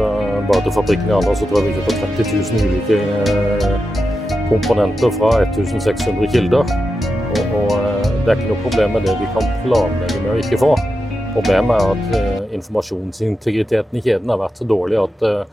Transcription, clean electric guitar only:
0.00 0.20 C4 medium
0.21 0.54 C#4 medium
0.55 0.88 D#4 medium
0.89 1.23 F3 medium
1.23 1.57 C4 medium
1.57 1.90 D#4 medium
1.91 2.25 C#4 medium
2.25 2.58 C4 medium
2.59 2.93 C4 medium
2.94 3.27 C#4 medium
3.27 3.61 D#4 medium
3.61 3.95 F4 medium
3.96 4.30 C4 medium
4.30 4.64 D#4 medium
4.64 4.98 C#4 medium
4.99 5.31 C4 medium
5.33 5.66 C4 medium
5.67 6.00 C#4 medium
6.00 6.34 D#4 medium
6.34 6.68 F3 medium
6.68 7.01 C#4 medium
7.01 7.36 D#4 medium
7.36 7.69 C#4 medium
7.70 8.04 C4 medium
8.04 8.38 C3 medium
8.39 8.72 C#4 medium
8.72 9.06 D#4 medium
9.07 9.41 F4 medium
9.40 9.74 C#4 medium
9.75 10.08 D#4 medium
10.08 10.42 C#4 medium
10.43 10.75 C4 medium
10.77 11.10 C4 medium
11.11 11.44 C#4 medium
11.44 11.79 D#4 medium
11.78 12.13 F3 medium
12.13 12.39 C4 medium

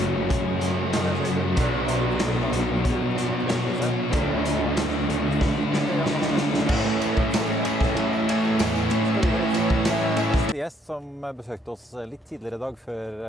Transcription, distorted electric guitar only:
0.00 0.93 F#2 medium
0.00 0.93 C#3 medium
0.00 0.92 F#3 loud
0.94 1.56 F#2 medium
0.94 1.56 C#3 medium
0.94 1.57 F#3 medium
1.56 2.51 B2 medium
1.56 2.52 F#3 medium
1.56 2.51 B3 loud
2.52 3.48 F#3 medium
2.52 3.47 B3 medium
2.56 3.46 B2 medium
3.48 4.11 B2 medium
3.48 4.12 F#3 medium
3.52 4.13 B3 medium
4.12 5.07 D3 medium
4.12 5.08 A3 medium
4.16 5.07 D4 medium
5.09 6.04 D3 medium
5.09 6.04 A3 medium
5.09 6.03 D4 medium
6.06 6.67 D3 medium
6.06 6.68 A3 medium
6.06 6.69 D4 medium
6.68 7.32 A2 medium
6.68 7.04 E3 medium
6.68 7.00 A3 medium
7.01 7.34 E3 medium
7.01 7.35 A3 medium
7.32 7.95 A2 medium
7.32 7.66 E3 medium
7.32 7.62 A3 medium
7.63 7.97 E3 medium
7.63 7.98 A3 medium
7.95 8.57 A2 loud
7.95 8.30 E3 medium
7.95 8.27 A3 loud
8.27 8.60 E3 medium
8.27 8.62 A3 medium
8.58 9.20 A2 medium
8.58 8.93 E3 medium
8.58 8.90 A3 medium
8.90 9.23 E3 medium
8.90 9.24 A3 medium
9.21 9.85 A2 medium
9.21 9.56 E3 loud
9.21 9.52 A3 loud
9.53 9.87 E3 medium
9.53 9.88 A3 medium
9.86 10.47 A2 medium
9.86 10.20 E3 medium
9.86 10.15 A3 medium
10.16 10.52 A3 medium
10.20 10.49 E3 medium
10.49 10.52 A2 loud

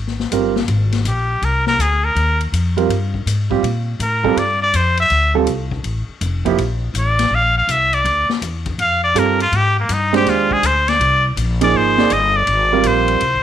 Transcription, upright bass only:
0.00 0.30 G#1 medium
0.31 0.67 G1 medium
0.68 1.04 G#1 medium
1.05 1.41 A#1 medium
1.42 1.78 C2 medium
1.78 2.14 D2 medium
2.15 2.51 D#2 medium
2.52 2.88 F2 medium
2.89 3.25 G2 medium
3.26 3.62 G#2 medium
3.63 3.99 A#2 medium
4.00 4.35 A2 medium
4.36 4.72 G2 medium
4.74 5.09 F2 medium
5.10 5.46 D2 medium
5.47 5.83 C2 medium
5.84 6.06 A1 medium
6.08 muted upright bass stroke soft
6.21 6.57 F1 medium
6.58 6.93 A#1 medium
6.94 7.30 A1 medium
7.31 7.67 A#1 medium
7.67 8.04 C2 medium
8.05 8.27 D2 medium
8.42 8.77 E2 medium
8.78 9.14 F2 medium
9.15 9.51 G2 medium
9.52 9.88 G#2 medium
9.89 10.25 G2 medium
10.26 10.62 D#2 medium
10.63 10.98 D2 medium
11.00 11.35 C2 loud
11.36 11.72 A#1 medium
11.74 12.09 G#1 medium
12.11 12.46 G1 medium
12.47 12.83 G#1 medium
12.84 13.19 A#1 medium
13.21 13.35 C2 medium
13.33 13.42 G#1 soft

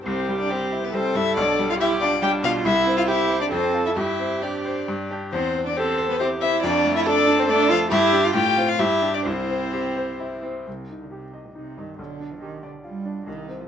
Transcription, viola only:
0.04 0.89 G4 medium
0.93 1.78 A4 loud
1.78 2.20 G4 loud
2.22 2.64 D4 medium
2.65 3.09 E4 loud
3.08 3.50 G4 loud
3.51 3.98 A4 loud
3.96 5.10 G4 medium
5.77 6.22 A4 loud
6.20 6.62 G4 medium
6.63 7.08 F4 loud
7.07 7.48 A4 loud
7.49 7.91 A4 loud
7.91 8.34 G4 loud
8.35 8.81 F4 loud
8.79 9.28 G4 loud
9.26 10.43 E4 medium

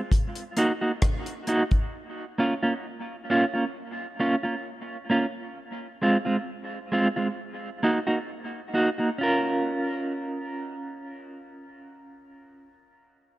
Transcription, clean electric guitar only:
0.57 0.71 A#3 medium
0.57 0.72 D#4 medium
0.57 0.72 F#4 loud
0.81 0.91 A#3 soft
0.81 0.91 D#4 medium
0.81 0.91 F#4 medium
1.47 1.62 A#3 medium
1.47 1.62 D#4 medium
1.47 1.62 F#4 loud
2.38 2.53 A#3 medium
2.38 2.53 C#4 medium
2.38 2.53 F4 medium
2.63 2.73 A#3 medium
2.63 2.73 C#4 medium
2.63 2.72 F4 medium
3.30 3.44 A#3 medium
3.30 3.44 C#4 medium
3.30 3.44 F4 loud
3.54 3.64 A#3 soft
3.54 3.64 C#4 medium
3.54 3.63 F4 medium
4.20 4.34 A#3 medium
4.20 4.34 C#4 medium
4.20 4.35 F4 medium
4.43 4.54 A#3 soft
4.43 4.54 C#4 soft
4.43 4.54 F4 medium
5.10 5.25 A#3 medium
5.10 5.25 C#4 medium
5.10 5.25 F4 medium
6.02 6.16 G#3 medium
6.02 6.16 C4 medium
6.02 6.17 F4 medium
6.25 6.36 G#3 medium
6.25 6.36 C4 medium
6.25 6.35 F4 medium
6.92 7.07 G#3 medium
6.92 7.07 C4 medium
6.92 7.07 F4 medium
7.16 7.27 G#3 medium
7.16 7.27 C4 medium
7.16 7.26 F4 medium
7.83 7.98 A#3 medium
7.83 7.98 D#4 medium
7.83 7.98 F#4 medium
8.07 8.18 A#3 soft
8.07 8.17 D#4 medium
8.07 8.17 F#4 medium
8.74 8.88 A#3 medium
8.74 8.89 D#4 medium
8.74 8.89 F#4 medium
8.98 9.09 A#3 soft
8.98 9.09 D#4 soft
8.98 9.08 F#4 medium
9.18 12.68 C#4 medium
9.18 12.71 F4 medium
9.23 12.73 A#4 medium

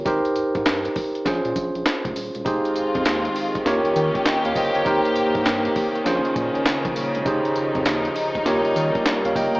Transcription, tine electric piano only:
0.05 1.23 D#4 medium
0.05 1.24 G4 medium
0.05 1.24 A#4 medium
0.05 1.24 C5 medium
1.25 2.43 C#4 medium
1.25 2.44 F4 medium
1.25 2.44 G#4 medium
1.25 2.44 C5 medium
2.45 3.63 D#4 medium
2.45 3.63 G4 medium
2.45 3.64 G#4 medium
2.45 3.64 C5 medium
3.65 4.83 F4 medium
3.65 4.83 G4 medium
3.65 4.25 A#4 medium
3.65 4.25 C#5 medium
4.26 4.45 D#5 medium
4.26 4.44 G5 medium
4.46 4.56 C#5 medium
4.46 4.56 F5 medium
4.56 4.75 C5 medium
4.56 4.74 D#5 medium
4.76 4.85 A#4 soft
4.76 5.04 C#5 medium
4.85 6.03 D#4 medium
4.85 6.03 G4 medium
4.85 6.04 A#4 medium
4.85 6.04 C5 medium
6.05 7.23 C#4 medium
6.05 7.23 F4 medium
6.05 7.24 G#4 medium
6.05 7.24 C5 medium
7.25 8.43 D#4 medium
7.25 8.43 G4 medium
7.25 8.44 G#4 medium
7.25 8.44 C5 medium
8.45 9.59 F4 medium
8.45 9.59 G4 medium
8.45 9.59 A#4 medium
8.45 8.76 C#5 medium
9.26 9.36 C#5 medium
9.26 9.36 F5 medium
9.36 9.55 D#5 medium
9.36 9.54 G5 medium
9.55 9.59 G5 medium
9.55 9.59 A#5 medium

